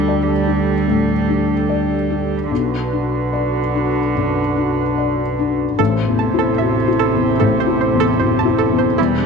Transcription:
Already playing: felt piano D2 D4, double bass D2, cello G3, analog synth pad D4 G4 A4
0.08 felt piano D5
0.47 felt piano D4
0.88 felt piano A2
1.28 felt piano D4
1.69 felt piano D5
2.10 felt piano D4
2.51 double bass B1, felt piano B1, cello D3, analog synth pad D4 F#4 B4
2.93 felt piano D4
3.33 felt piano D5
3.75 felt piano D4
4.15 felt piano F#2
4.56 felt piano D4
4.98 felt piano D5
5.39 felt piano D4
5.78 felt piano A1, double bass A1, cello C3, analog synth pad E4 A4 C5, synth pluck A4
6.07 felt piano E2
6.19 synth pluck A5
6.34 felt piano E4
6.39 synth pluck A4
6.58 felt piano F#4, synth pluck E5
6.88 felt piano E4
6.99 synth pluck A4
7.14 felt piano E2
7.40 felt piano A1, synth pluck A4
7.60 synth pluck C5
7.67 felt piano E4
7.81 synth pluck C5
7.94 felt piano E2
8.00 synth pluck A4
8.19 felt piano F#2, synth pluck C5
8.39 synth pluck A5
8.45 felt piano E4
8.58 synth pluck A4
8.72 felt piano E2
8.78 synth pluck C5
8.97 double bass E1, felt piano E2, cello G3, analog synth pad D4 G4 B4, synth pluck E4

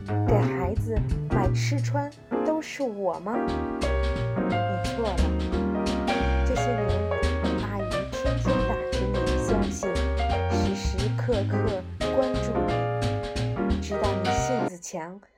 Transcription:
0.06 upright bass G#2, closed hi-hat
0.26 upright bass A#2, grand piano A#3 C4 D4 F4 G#4
0.40 upright bass C3, closed hi-hat
0.63 upright bass F2
0.75 upright bass G#2, closed hi-hat
0.96 upright bass C3
1.09 upright bass D3, closed hi-hat
1.30 upright bass C3, grand piano A#3 C#4 D#4 F4 G4, closed hi-hat
1.43 upright bass A#2, closed hi-hat
1.78 closed hi-hat
2.11 closed hi-hat
2.31 grand piano A#3 C4 D4 F4 G#4
2.45 closed hi-hat
2.80 closed hi-hat
3.13 closed hi-hat
3.33 grand piano A#3 C#4 D#4 F4 G4
3.47 upright bass D#2, brush sweep, kick, snare
3.69 muted upright bass stroke
3.81 upright bass C2, grand piano C#5, kick, snare, hi-hat pedal
3.85 grand piano G4 A#4
4.03 snare
4.16 upright bass A#1, kick, snare
4.36 grand piano F#3 A#3 C4 D#4, muted upright bass stroke
4.49 upright bass G#1, grand piano F5, brush sweep, kick, snare
4.54 grand piano C5
4.84 upright bass C2, kick, snare, hi-hat pedal
5.04 snare
5.17 upright bass D2, grand piano F#3 A#3 C4 D#4, kick, snare, hi-hat pedal
5.39 snare
5.51 upright bass D#2, grand piano G3 A#3 C#4 F4, brush sweep, kick, snare
5.75 grand piano G4 A#4 D#5
5.86 upright bass C#2, kick, snare, hi-hat pedal
6.07 grand piano A#4 C#5 G5, muted upright bass stroke, snare, ride
6.20 upright bass C2
6.54 upright bass A#1, grand piano G#4 C#5 F5, brush sweep, kick, snare
6.78 grand piano G#4 D#5
6.88 upright bass F2, kick, snare
7.11 grand piano G4 A#4 C#5
7.22 upright bass D#2, kick, snare, hi-hat pedal
7.42 grand piano F#3 A#3 C4 D#4, snare
7.56 upright bass G#1, brush sweep, kick, snare
7.79 grand piano D#5
7.90 upright bass C2, grand piano D5, kick, snare, hi-hat pedal
8.12 grand piano C5, muted upright bass stroke, snare
8.25 upright bass A#1, grand piano D#5, kick, snare
8.36 snare
8.45 grand piano F#3 B3 C4 D#4 F#4 C5, snare
8.58 upright bass A1, brush sweep, kick, snare
8.80 grand piano C5, muted upright bass stroke
8.92 upright bass B1, grand piano B4, kick, snare, hi-hat pedal
9.14 grand piano D#4 F#4 C5, snare
9.26 upright bass C2, kick, snare, hi-hat pedal
9.38 upright bass A1
9.48 upright bass F#1, grand piano G3 A#3 C#4 F4, snare
9.61 upright bass D#2, brush sweep, kick, snare
9.82 grand piano G4 A#4 C#5, muted upright bass stroke
9.95 upright bass C#2, kick, snare, hi-hat pedal
10.17 grand piano F5, snare
10.29 upright bass F2, grand piano A#4 G5, kick, snare
10.33 grand piano C#5
10.50 grand piano G3 A#3 D4 F4
10.63 upright bass G2, brush sweep, kick, snare
10.85 kick
10.98 upright bass A#2, kick, snare, hi-hat pedal
11.32 upright bass G#2, kick, snare
11.52 grand piano G#3 C4 D#4 G4
11.66 upright bass F2, brush sweep, kick, snare
12.00 upright bass D#2, grand piano G#4 C5 D#5, kick, snare, hi-hat pedal
12.21 muted upright bass stroke, snare
12.34 upright bass C2, kick, snare
12.55 grand piano G#3 C4 D4 F4
12.68 upright bass A#1, grand piano G#4 D5 F5, brush sweep, kick, snare
13.01 upright bass G#1, kick, snare, hi-hat pedal
13.22 muted upright bass stroke, snare
13.36 upright bass A#1, kick, snare, hi-hat pedal
13.56 grand piano G3 A#3 C#4 F4, muted upright bass stroke
13.69 upright bass D#2, brush sweep, kick, snare
13.91 grand piano G4 A#4 D#5
14.03 upright bass G2, kick, snare, hi-hat pedal
14.24 grand piano A#4 D#5 F#5, snare, ride
14.37 upright bass C3
14.59 grand piano G#3 C4 D4 F4

